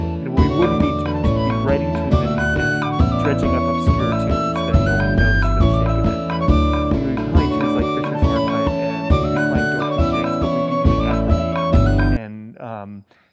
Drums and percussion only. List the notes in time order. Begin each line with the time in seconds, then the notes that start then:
0.38 bodhran
0.62 bodhran
0.80 bodhran
1.06 bodhran
1.24 bodhran
1.50 bodhran
1.69 bodhran
1.95 bodhran
2.13 bodhran
2.38 bodhran
2.56 bodhran
2.82 bodhran
3.00 bodhran
3.25 bodhran
3.43 bodhran
3.87 bodhran
4.12 bodhran
4.30 bodhran
4.56 bodhran
4.74 bodhran
5.00 bodhran
5.18 bodhran
5.42 bodhran
5.60 bodhran
5.86 bodhran
6.04 bodhran
6.30 bodhran
6.48 bodhran
6.73 bodhran
6.91 bodhran
7.17 bodhran
7.35 bodhran
7.61 bodhran
7.79 bodhran
8.04 bodhran
8.22 bodhran
8.48 bodhran
8.67 bodhran
9.10 bodhran
9.37 bodhran
9.55 bodhran
9.82 bodhran
9.99 bodhran
10.24 bodhran
10.41 bodhran
10.85 bodhran
11.11 bodhran
11.30 bodhran
11.56 bodhran
11.74 bodhran
11.99 bodhran